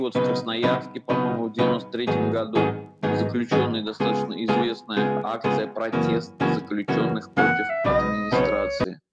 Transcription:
0.15 hollow-body jazz guitar B2 C#3 F#3 B3 D#4 B4
0.63 hollow-body jazz guitar B2 C#3 F#3 B3 D#4 B4
1.09 hollow-body jazz guitar B2 C#3 F#3 B3 D#4 B4
1.58 hollow-body jazz guitar B2 C#3 F#3 B3 D#4 B4
2.07 hollow-body jazz guitar G#2 D#3 F#3 B3 D#4 G#4
2.55 hollow-body jazz guitar G#2 D#3 F#3 B3 D#4 G#4
3.03 hollow-body jazz guitar G#2 D#3 F#3 B3 D#4 G#4
3.51 hollow-body jazz guitar G#2 D#3 F#3 B3 D#4 G#4
4.00 hollow-body jazz guitar C#3 G#3 B3 F4 G#4
4.48 hollow-body jazz guitar C#3 G#3 B3 F4 G#4
4.96 hollow-body jazz guitar C#3 G#3 B3 F4 G#4
5.44 hollow-body jazz guitar C#3 G#3 B3 F4 G#4
5.92 hollow-body jazz guitar F#2 C#3 E3 A#3 C#4 F#4
6.40 hollow-body jazz guitar F#2 C#3 E3 A#3 C#4 F#4
6.88 hollow-body jazz guitar F#2 C#3 E3 A#3 C#4 F#4
7.37 hollow-body jazz guitar F#2 C#3 E3 A#3 C#4 F#4, clarinet F#5
7.69 clarinet E5
7.84 upright bass B1, hollow-body jazz guitar B2 C#3 F#3 B3 D#4 B4, clarinet D#5
8.31 hollow-body jazz guitar B2 C#3 F#3 B3 D#4 B4, clarinet C#5
8.80 upright bass F#1, hollow-body jazz guitar B2 C#3 F#3 B3 D#4 B4, clarinet D#5

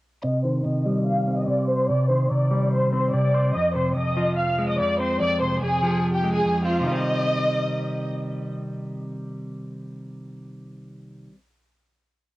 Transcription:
0.24 clean electric guitar C3, violin section D#5 D#6
0.44 clean electric guitar D#3, violin section C5 C6
0.65 clean electric guitar C3, violin section D#5 D#6
0.86 clean electric guitar G3
1.06 violin section F5 F6
1.27 clean electric guitar C4
1.37 violin section D#5 D#6
1.47 clean electric guitar C3, violin section D5 D6
1.68 clean electric guitar C5, violin section C5 C6
1.89 clean electric guitar C3, violin section D5 D6
2.10 clean electric guitar D#3, violin section C5 C6
2.31 clean electric guitar C3, violin section D5 D6
2.51 clean electric guitar G3
2.72 violin section C5 C6
2.93 clean electric guitar C4, violin section C5 C6
3.14 clean electric guitar C3, violin section D5 D6
3.34 clean electric guitar C5
3.55 clean electric guitar F2, violin section D#5 D#6
3.75 clean electric guitar C3, violin section C5 C6
3.96 clean electric guitar F2, violin section D#5 D#6
4.17 clean electric guitar F3
4.38 violin section F5 F6
4.58 clean electric guitar G#3
4.69 violin section D#5 D#6
4.79 clean electric guitar F2, violin section D5 D6
5.00 clean electric guitar C4, violin section C5 C6
5.20 clean electric guitar F2, violin section D5 D6
5.41 clean electric guitar C3, violin section C5 C6
5.62 clean electric guitar F2, violin section G#4 G#5
5.82 clean electric guitar F3
6.13 violin section G4 G5
6.24 clean electric guitar G#3
6.34 violin section G#4 G#5
6.45 clean electric guitar F2
6.65 clean electric guitar C4, violin section F4 F5
6.80 clean electric guitar C3 D#3
6.86 clean electric guitar G3, violin section D#5
6.92 clean electric guitar C4

